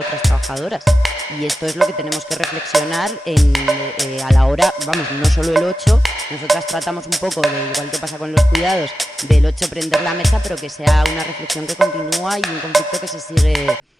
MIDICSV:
0, 0, Header, 1, 2, 480
1, 0, Start_track
1, 0, Tempo, 625000
1, 1390, Time_signature, 4, 2, 24, 8
1, 10598, End_track
2, 0, Start_track
2, 0, Title_t, "Drums"
2, 188, Note_on_c, 9, 42, 97
2, 189, Note_on_c, 9, 36, 62
2, 191, Note_on_c, 9, 82, 73
2, 264, Note_off_c, 9, 42, 0
2, 265, Note_off_c, 9, 36, 0
2, 268, Note_off_c, 9, 82, 0
2, 331, Note_on_c, 9, 82, 44
2, 408, Note_off_c, 9, 82, 0
2, 432, Note_on_c, 9, 82, 34
2, 509, Note_off_c, 9, 82, 0
2, 668, Note_on_c, 9, 36, 107
2, 669, Note_on_c, 9, 42, 92
2, 669, Note_on_c, 9, 77, 81
2, 673, Note_on_c, 9, 82, 79
2, 745, Note_off_c, 9, 36, 0
2, 746, Note_off_c, 9, 42, 0
2, 746, Note_off_c, 9, 77, 0
2, 750, Note_off_c, 9, 82, 0
2, 808, Note_on_c, 9, 26, 77
2, 812, Note_on_c, 9, 82, 47
2, 885, Note_off_c, 9, 26, 0
2, 889, Note_off_c, 9, 82, 0
2, 912, Note_on_c, 9, 82, 34
2, 989, Note_off_c, 9, 82, 0
2, 1149, Note_on_c, 9, 42, 84
2, 1153, Note_on_c, 9, 82, 70
2, 1226, Note_off_c, 9, 42, 0
2, 1230, Note_off_c, 9, 82, 0
2, 1291, Note_on_c, 9, 82, 46
2, 1368, Note_off_c, 9, 82, 0
2, 1392, Note_on_c, 9, 77, 72
2, 1395, Note_on_c, 9, 82, 35
2, 1468, Note_off_c, 9, 77, 0
2, 1472, Note_off_c, 9, 82, 0
2, 1629, Note_on_c, 9, 42, 91
2, 1633, Note_on_c, 9, 82, 75
2, 1706, Note_off_c, 9, 42, 0
2, 1710, Note_off_c, 9, 82, 0
2, 1774, Note_on_c, 9, 82, 46
2, 1850, Note_off_c, 9, 82, 0
2, 1870, Note_on_c, 9, 26, 74
2, 1874, Note_on_c, 9, 82, 34
2, 1947, Note_off_c, 9, 26, 0
2, 1951, Note_off_c, 9, 82, 0
2, 2109, Note_on_c, 9, 42, 84
2, 2109, Note_on_c, 9, 77, 74
2, 2113, Note_on_c, 9, 82, 78
2, 2186, Note_off_c, 9, 42, 0
2, 2186, Note_off_c, 9, 77, 0
2, 2190, Note_off_c, 9, 82, 0
2, 2251, Note_on_c, 9, 82, 47
2, 2328, Note_off_c, 9, 82, 0
2, 2353, Note_on_c, 9, 82, 33
2, 2430, Note_off_c, 9, 82, 0
2, 2587, Note_on_c, 9, 36, 111
2, 2587, Note_on_c, 9, 42, 91
2, 2591, Note_on_c, 9, 82, 84
2, 2664, Note_off_c, 9, 36, 0
2, 2664, Note_off_c, 9, 42, 0
2, 2668, Note_off_c, 9, 82, 0
2, 2727, Note_on_c, 9, 26, 83
2, 2731, Note_on_c, 9, 82, 47
2, 2804, Note_off_c, 9, 26, 0
2, 2808, Note_off_c, 9, 82, 0
2, 2827, Note_on_c, 9, 77, 74
2, 2831, Note_on_c, 9, 82, 36
2, 2904, Note_off_c, 9, 77, 0
2, 2907, Note_off_c, 9, 82, 0
2, 3067, Note_on_c, 9, 42, 84
2, 3071, Note_on_c, 9, 82, 78
2, 3144, Note_off_c, 9, 42, 0
2, 3148, Note_off_c, 9, 82, 0
2, 3211, Note_on_c, 9, 82, 46
2, 3288, Note_off_c, 9, 82, 0
2, 3307, Note_on_c, 9, 36, 117
2, 3315, Note_on_c, 9, 82, 35
2, 3384, Note_off_c, 9, 36, 0
2, 3392, Note_off_c, 9, 82, 0
2, 3549, Note_on_c, 9, 42, 80
2, 3549, Note_on_c, 9, 77, 73
2, 3553, Note_on_c, 9, 82, 77
2, 3626, Note_off_c, 9, 42, 0
2, 3626, Note_off_c, 9, 77, 0
2, 3630, Note_off_c, 9, 82, 0
2, 3692, Note_on_c, 9, 82, 44
2, 3769, Note_off_c, 9, 82, 0
2, 3789, Note_on_c, 9, 26, 78
2, 3793, Note_on_c, 9, 82, 34
2, 3866, Note_off_c, 9, 26, 0
2, 3870, Note_off_c, 9, 82, 0
2, 4027, Note_on_c, 9, 36, 66
2, 4028, Note_on_c, 9, 42, 85
2, 4032, Note_on_c, 9, 82, 84
2, 4104, Note_off_c, 9, 36, 0
2, 4105, Note_off_c, 9, 42, 0
2, 4109, Note_off_c, 9, 82, 0
2, 4170, Note_on_c, 9, 82, 47
2, 4247, Note_off_c, 9, 82, 0
2, 4269, Note_on_c, 9, 77, 72
2, 4272, Note_on_c, 9, 82, 36
2, 4345, Note_off_c, 9, 77, 0
2, 4349, Note_off_c, 9, 82, 0
2, 4508, Note_on_c, 9, 36, 115
2, 4509, Note_on_c, 9, 42, 89
2, 4513, Note_on_c, 9, 82, 84
2, 4584, Note_off_c, 9, 36, 0
2, 4586, Note_off_c, 9, 42, 0
2, 4590, Note_off_c, 9, 82, 0
2, 4649, Note_on_c, 9, 26, 80
2, 4653, Note_on_c, 9, 82, 48
2, 4726, Note_off_c, 9, 26, 0
2, 4730, Note_off_c, 9, 82, 0
2, 4753, Note_on_c, 9, 82, 38
2, 4829, Note_off_c, 9, 82, 0
2, 4990, Note_on_c, 9, 42, 80
2, 4990, Note_on_c, 9, 77, 68
2, 4994, Note_on_c, 9, 82, 71
2, 5067, Note_off_c, 9, 42, 0
2, 5067, Note_off_c, 9, 77, 0
2, 5071, Note_off_c, 9, 82, 0
2, 5132, Note_on_c, 9, 82, 51
2, 5209, Note_off_c, 9, 82, 0
2, 5231, Note_on_c, 9, 82, 35
2, 5308, Note_off_c, 9, 82, 0
2, 5470, Note_on_c, 9, 42, 78
2, 5474, Note_on_c, 9, 82, 82
2, 5547, Note_off_c, 9, 42, 0
2, 5551, Note_off_c, 9, 82, 0
2, 5613, Note_on_c, 9, 82, 50
2, 5690, Note_off_c, 9, 82, 0
2, 5711, Note_on_c, 9, 26, 74
2, 5711, Note_on_c, 9, 77, 73
2, 5715, Note_on_c, 9, 82, 33
2, 5788, Note_off_c, 9, 26, 0
2, 5788, Note_off_c, 9, 77, 0
2, 5792, Note_off_c, 9, 82, 0
2, 5948, Note_on_c, 9, 42, 85
2, 5952, Note_on_c, 9, 82, 78
2, 6025, Note_off_c, 9, 42, 0
2, 6029, Note_off_c, 9, 82, 0
2, 6093, Note_on_c, 9, 82, 50
2, 6169, Note_off_c, 9, 82, 0
2, 6196, Note_on_c, 9, 82, 35
2, 6272, Note_off_c, 9, 82, 0
2, 6428, Note_on_c, 9, 36, 107
2, 6432, Note_on_c, 9, 42, 88
2, 6432, Note_on_c, 9, 77, 76
2, 6436, Note_on_c, 9, 82, 87
2, 6505, Note_off_c, 9, 36, 0
2, 6509, Note_off_c, 9, 42, 0
2, 6509, Note_off_c, 9, 77, 0
2, 6512, Note_off_c, 9, 82, 0
2, 6567, Note_on_c, 9, 26, 81
2, 6571, Note_on_c, 9, 82, 46
2, 6644, Note_off_c, 9, 26, 0
2, 6648, Note_off_c, 9, 82, 0
2, 6674, Note_on_c, 9, 82, 34
2, 6751, Note_off_c, 9, 82, 0
2, 6911, Note_on_c, 9, 42, 75
2, 6915, Note_on_c, 9, 82, 73
2, 6988, Note_off_c, 9, 42, 0
2, 6992, Note_off_c, 9, 82, 0
2, 7053, Note_on_c, 9, 82, 49
2, 7130, Note_off_c, 9, 82, 0
2, 7148, Note_on_c, 9, 36, 106
2, 7154, Note_on_c, 9, 82, 34
2, 7225, Note_off_c, 9, 36, 0
2, 7231, Note_off_c, 9, 82, 0
2, 7390, Note_on_c, 9, 42, 87
2, 7393, Note_on_c, 9, 82, 76
2, 7466, Note_off_c, 9, 42, 0
2, 7470, Note_off_c, 9, 82, 0
2, 7533, Note_on_c, 9, 82, 46
2, 7610, Note_off_c, 9, 82, 0
2, 7632, Note_on_c, 9, 26, 73
2, 7632, Note_on_c, 9, 77, 78
2, 7635, Note_on_c, 9, 82, 33
2, 7708, Note_off_c, 9, 26, 0
2, 7708, Note_off_c, 9, 77, 0
2, 7712, Note_off_c, 9, 82, 0
2, 7868, Note_on_c, 9, 36, 61
2, 7869, Note_on_c, 9, 42, 81
2, 7873, Note_on_c, 9, 82, 77
2, 7945, Note_off_c, 9, 36, 0
2, 7946, Note_off_c, 9, 42, 0
2, 7949, Note_off_c, 9, 82, 0
2, 8017, Note_on_c, 9, 82, 45
2, 8094, Note_off_c, 9, 82, 0
2, 8118, Note_on_c, 9, 82, 33
2, 8194, Note_off_c, 9, 82, 0
2, 8349, Note_on_c, 9, 36, 110
2, 8350, Note_on_c, 9, 42, 86
2, 8350, Note_on_c, 9, 77, 79
2, 8354, Note_on_c, 9, 82, 76
2, 8426, Note_off_c, 9, 36, 0
2, 8427, Note_off_c, 9, 42, 0
2, 8427, Note_off_c, 9, 77, 0
2, 8431, Note_off_c, 9, 82, 0
2, 8492, Note_on_c, 9, 26, 78
2, 8496, Note_on_c, 9, 82, 47
2, 8569, Note_off_c, 9, 26, 0
2, 8572, Note_off_c, 9, 82, 0
2, 8596, Note_on_c, 9, 82, 34
2, 8673, Note_off_c, 9, 82, 0
2, 8831, Note_on_c, 9, 42, 75
2, 8835, Note_on_c, 9, 82, 73
2, 8908, Note_off_c, 9, 42, 0
2, 8912, Note_off_c, 9, 82, 0
2, 8975, Note_on_c, 9, 82, 47
2, 9052, Note_off_c, 9, 82, 0
2, 9071, Note_on_c, 9, 77, 80
2, 9075, Note_on_c, 9, 82, 31
2, 9148, Note_off_c, 9, 77, 0
2, 9152, Note_off_c, 9, 82, 0
2, 9311, Note_on_c, 9, 42, 82
2, 9315, Note_on_c, 9, 82, 71
2, 9388, Note_off_c, 9, 42, 0
2, 9392, Note_off_c, 9, 82, 0
2, 9452, Note_on_c, 9, 82, 43
2, 9529, Note_off_c, 9, 82, 0
2, 9552, Note_on_c, 9, 26, 69
2, 9555, Note_on_c, 9, 82, 31
2, 9628, Note_off_c, 9, 26, 0
2, 9632, Note_off_c, 9, 82, 0
2, 9790, Note_on_c, 9, 42, 84
2, 9790, Note_on_c, 9, 77, 86
2, 9794, Note_on_c, 9, 82, 79
2, 9867, Note_off_c, 9, 42, 0
2, 9867, Note_off_c, 9, 77, 0
2, 9871, Note_off_c, 9, 82, 0
2, 9936, Note_on_c, 9, 82, 46
2, 10012, Note_off_c, 9, 82, 0
2, 10037, Note_on_c, 9, 82, 34
2, 10114, Note_off_c, 9, 82, 0
2, 10270, Note_on_c, 9, 36, 101
2, 10271, Note_on_c, 9, 42, 91
2, 10275, Note_on_c, 9, 82, 76
2, 10347, Note_off_c, 9, 36, 0
2, 10348, Note_off_c, 9, 42, 0
2, 10352, Note_off_c, 9, 82, 0
2, 10408, Note_on_c, 9, 26, 75
2, 10412, Note_on_c, 9, 82, 44
2, 10485, Note_off_c, 9, 26, 0
2, 10489, Note_off_c, 9, 82, 0
2, 10509, Note_on_c, 9, 77, 84
2, 10512, Note_on_c, 9, 82, 34
2, 10585, Note_off_c, 9, 77, 0
2, 10589, Note_off_c, 9, 82, 0
2, 10598, End_track
0, 0, End_of_file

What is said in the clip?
otras trabajadoras. Y esto es lo que tenemos que reflexionar en, eh, a la hora, vamos, no solo el 8, nosotras tratamos un poco de, igual que pasa con los cuidados, del 8 prender la mecha, pero que sea una reflexión que continúa y un conflicto que se sigue